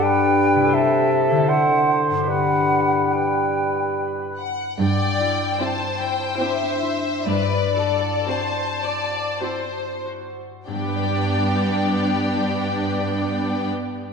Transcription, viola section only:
5.61 6.20 C4 soft
5.61 6.20 E4 soft
6.40 7.05 C4 soft
6.40 7.05 E4 soft
8.29 9.14 C4 soft
8.29 9.14 F#4 soft
9.41 10.41 C4 soft
9.41 10.41 F#4 soft
10.67 13.68 B3 soft
10.67 13.68 D4 soft

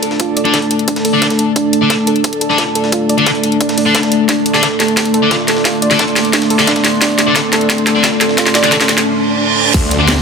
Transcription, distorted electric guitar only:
0.45 0.57 D4 medium
0.45 0.57 A4 medium
0.45 0.57 D5 medium
1.13 1.25 D4 medium
1.13 1.25 A4 medium
1.13 1.25 D5 loud
1.81 1.93 D4 medium
1.81 1.93 A4 medium
1.81 1.93 D5 medium
2.50 2.61 D4 medium
2.50 2.61 A4 medium
2.50 2.61 D5 loud
3.18 3.29 D4 medium
3.18 3.29 A4 medium
3.18 3.29 D5 medium
3.86 3.97 D4 medium
3.86 3.97 A4 medium
3.86 3.97 D5 loud
4.54 4.66 D4 medium
4.54 4.66 A4 medium
4.54 4.66 D5 medium
5.22 5.34 D4 medium
5.22 5.34 A4 medium
5.22 5.34 D5 loud
5.90 6.02 D4 medium
5.90 6.02 A4 medium
5.90 6.02 D5 medium
6.58 6.70 D4 medium
6.58 6.70 A4 medium
6.58 6.70 D5 loud
7.27 7.38 D4 medium
7.27 7.38 A4 medium
7.27 7.38 D5 medium
7.95 8.07 D4 medium
7.95 8.07 A4 medium
7.95 8.07 D5 loud
8.63 8.75 D4 medium
8.63 8.75 A4 medium
8.63 8.75 D5 medium
9.99 10.11 D4 medium
9.99 10.11 A4 medium
9.99 10.11 D5 medium

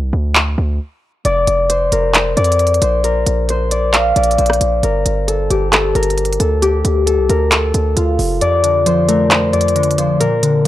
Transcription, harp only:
1.25 2.36 D5 medium
1.70 2.13 C5 medium
1.92 3.04 A#4 medium
2.14 2.81 C5 medium
2.37 3.71 D5 medium
2.82 3.50 C5 medium
3.04 4.84 A#4 loud
3.50 4.38 C5 medium
3.71 4.16 D5 medium
3.93 5.59 F5 loud
4.16 6.01 D5 medium
4.39 6.37 C5 medium
4.84 5.34 A#4 loud
5.28 5.72 A4 medium
5.50 6.62 G4 medium
5.72 6.01 A4 medium
5.95 6.46 A#4 medium
6.40 7.06 A4 medium
6.62 8.97 G4 loud
7.06 7.36 A4 medium
7.30 7.57 A#4 medium
7.51 9.15 A4 medium
7.97 10.49 F4 medium
8.41 9.53 D5 medium
8.86 9.30 C5 medium
9.09 10.20 A#4 medium
9.30 9.98 C5 medium
9.53 10.68 D5 medium
9.98 10.66 C5 medium
10.20 10.68 A#4 loud

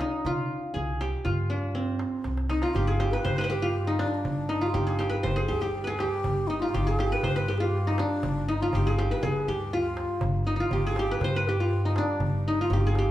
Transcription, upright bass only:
0.25 0.44 C3 medium
0.75 1.13 C2 medium
1.26 2.02 G2 medium
2.25 2.63 C2 medium
2.75 3.13 G1 medium
3.25 4.01 G2 medium
4.25 4.63 G1 medium
4.75 5.13 G1 loud
5.25 5.44 G1 medium
5.50 6.07 D2 medium
6.25 6.62 G1 medium
6.75 7.12 G1 medium
7.23 8.00 G2 medium
8.23 8.61 G1 medium
8.74 9.12 G1 medium
9.23 9.42 G1 medium
9.48 10.05 D2 medium
10.23 10.60 G1 medium
10.71 11.09 G1 medium
11.21 11.97 G2 medium
12.20 12.59 G1 medium
12.70 13.08 G1 loud

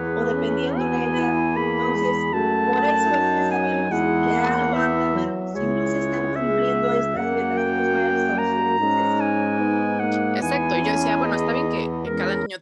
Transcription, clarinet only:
0.00 0.79 B4 medium
0.77 1.58 G#5 medium
1.56 2.35 B5 medium
2.33 3.50 A5 medium
3.51 3.93 G#5 medium
3.91 4.75 F#5 medium
4.73 5.27 E5 medium
5.55 6.37 C#5 medium
6.36 7.18 E5 medium
7.16 7.59 F#5 medium
7.57 8.40 G5 medium
8.38 9.22 A#5 medium
9.20 10.01 G#5 medium
10.00 10.41 F#5 medium
10.42 11.26 G#5 medium
11.25 11.79 D#5 medium
12.06 12.46 A#4 medium

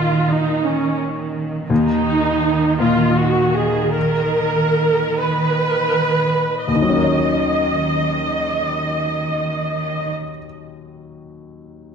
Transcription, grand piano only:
0.00 1.71 A#2 soft
1.70 3.91 D#2 soft
2.80 6.68 A#2 soft
6.68 10.09 D#2 soft
6.75 10.16 D#3 soft
6.82 10.23 F#3 soft
6.89 10.30 C#4 soft
6.96 10.37 A#4 soft
7.03 10.44 C#5 soft

